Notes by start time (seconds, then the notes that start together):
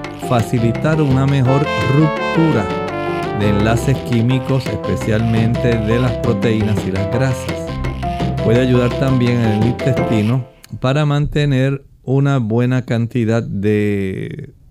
Already playing: G1 D3 D4 D5
0.04 high bongo, high conga, high timbale, long guiro, claves
0.21 F3 F4 G4, high bongo, high conga
0.39 high bongo, high conga, high timbale, short guiro
0.56 C2 E3 E4 E5, high bongo, high conga, short guiro
0.74 high bongo, high conga, high timbale, long guiro, claves
0.92 E2 G3 G4 A#4, high conga, high timbale
1.10 F2 G3 G4 A#4, high bongo, low bongo, high conga, short guiro
1.27 high bongo, high timbale, short guiro, claves
1.45 F3 F4 A4 F5, high bongo, high conga, long guiro
1.63 A3 C5, high bongo, high conga, high timbale
1.81 A3 A4 C5, high bongo, high conga, high timbale, short guiro, claves
1.98 D2 A3 C#5, high bongo, high conga, short guiro
2.16 F#3 A3 F#4 C5 F#5, high bongo, high conga, high timbale, long guiro, claves
2.34 G3 A3 A4 A#4 C5, high conga, high timbale
2.51 G1 F#3 A4, high bongo, low bongo, high conga, low timbale, short guiro
2.69 D3 D4 D5, high bongo, high conga, high timbale, short guiro
2.87 D3 F4, high bongo, high conga, high timbale, long guiro, claves
3.05 F3 F4 G4, high bongo, high conga
3.23 D3 G4, high bongo, high conga, high timbale, short guiro
3.40 C2 C3 E3 C4 A4 C5, high bongo, high conga, short guiro
3.59 high bongo, high conga, high timbale, long guiro, claves
3.71 high bongo
3.77 E3 E4 G4, high conga, high timbale
3.83 low bongo
3.94 F2 E3 E4 G4, low bongo, high conga, short guiro
4.07 low bongo
4.12 high conga, high timbale, short guiro, claves
4.19 low bongo
4.30 C3 C4 C5, high bongo, high conga, long guiro
4.48 high conga, high timbale
4.65 E3 E4 E5, high bongo, high conga, high timbale, low timbale, short guiro, claves
4.83 C2 C4 C5 C6, short guiro
5.01 high bongo, high conga, low conga, high timbale, long guiro, claves
5.19 F3 F4 F5, high conga, high timbale
5.37 C2, high bongo, low bongo, high conga, low timbale, short guiro
5.54 E3 E4 E5, high conga, high timbale, short guiro
5.72 high bongo, high timbale, long guiro, claves
5.89 C4 C5 C6, high bongo, high conga
6.06 E3 E4 E5, high bongo, high conga, high timbale, low timbale, short guiro
6.24 G2 C4 C5 C6, high conga, short guiro
6.42 high bongo, high conga, high timbale, long guiro, claves
6.59 G2 G3 G4 G5, high bongo, high conga, high timbale
6.77 F2, high bongo, low bongo, high conga, low timbale, short guiro
6.95 E3 E4 E5, high bongo, high conga, high timbale, short guiro, claves
7.13 C3 C4 C5, high bongo, high conga, long guiro
7.31 high conga, high timbale
7.49 E3 E4 E5, high bongo, high conga, high timbale, low timbale, short guiro, claves
7.67 C2 C4 C5 C6, short guiro
7.84 high bongo, high conga, low conga, high timbale, long guiro, claves
8.03 F3 F4 F5, high conga, low conga, high timbale
8.20 C2, high bongo, low bongo, high conga, low timbale, short guiro
8.37 E3 E4 E5, high conga, high timbale, short guiro
8.54 high bongo, high conga, high timbale, long guiro, claves
8.72 C4 C5 C6, high bongo, high conga
8.90 E3 E4 E5, high bongo, high conga, high timbale, low timbale, short guiro
9.08 G2 C4 C5 C6, high conga, short guiro
9.26 high bongo, high conga, high timbale, long guiro, claves
9.44 G2 G3 G4 G5, high bongo, high conga, high timbale
9.61 F2, high bongo, high conga, low timbale, short guiro
9.79 E3 E4 E5, low bongo, high timbale, short guiro, claves
9.96 F1 F3 C4 E4 F4 A4 C5, low bongo, low conga, low timbale, long guiro, claves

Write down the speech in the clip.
facilitar una mejor ruptura de enlaces químicos, especialmente de las proteínas y las grasas. Puede ayudar también en el intestino para mantener una buena cantidad de